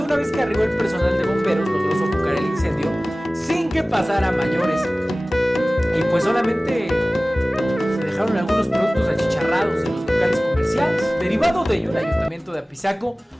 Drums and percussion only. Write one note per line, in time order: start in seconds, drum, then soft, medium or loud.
0.09 davul high medium
0.34 davul high medium
0.44 davul high soft
0.54 davul high medium
0.54 davul low medium
0.80 davul high medium
1.01 davul low medium
1.13 davul high soft
1.24 davul high medium
1.36 davul high soft
1.44 davul high medium
1.66 davul high medium
1.91 davul high medium
2.02 davul high soft
2.12 davul high medium
2.12 davul low medium
2.37 davul high medium
2.59 davul low medium
2.71 davul high soft
2.83 davul high medium
2.94 davul high soft
3.04 davul high medium
3.25 davul high medium
3.50 davul high medium
3.61 davul high soft
3.71 davul high medium
3.71 davul low medium
3.97 davul high medium
4.18 davul low medium
4.30 davul high soft
4.42 davul high medium
4.53 davul high soft
4.64 davul high medium
4.74 davul high soft
4.85 davul high medium
4.98 davul high soft
5.10 davul high medium
5.20 davul high soft
5.32 davul high medium
5.32 davul low medium
5.44 davul high soft
5.55 davul high medium
5.67 davul high soft
5.77 davul low medium
5.90 davul high soft
6.01 davul high medium
6.12 davul high soft
6.44 davul high medium
6.68 davul high medium
6.80 davul high soft
6.89 davul high medium
6.89 davul low medium
7.15 davul high medium
7.36 davul low medium
7.59 davul high medium
7.70 davul high soft
7.80 davul high medium
8.02 davul high soft
8.28 davul high medium
8.38 davul high soft
8.49 davul high medium
8.49 davul low medium
8.75 davul high medium
8.97 davul low medium
9.08 davul high soft
9.19 davul high medium
9.30 davul high soft
9.41 davul high medium
9.62 davul high medium
9.86 davul high medium
9.98 davul high soft
10.08 davul high medium
10.08 davul low medium
10.33 davul high medium
10.54 davul low loud
10.66 davul high soft
10.78 davul high medium
10.89 davul high soft
10.98 davul high medium
11.10 davul high soft
11.21 davul high medium
11.44 davul high medium
11.56 davul high soft
11.65 davul high medium
11.65 davul low medium
11.78 davul high soft
12.02 davul high soft
12.12 davul low medium
12.25 davul high soft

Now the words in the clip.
Una vez que arribó el personal de bomberos, logró sofocar el incendio sin que pasara mayores. Y pues solamente se dejaron algunos productos achicharrados de los locales comerciales. Derivado de ello, el ayuntamiento de Apizaco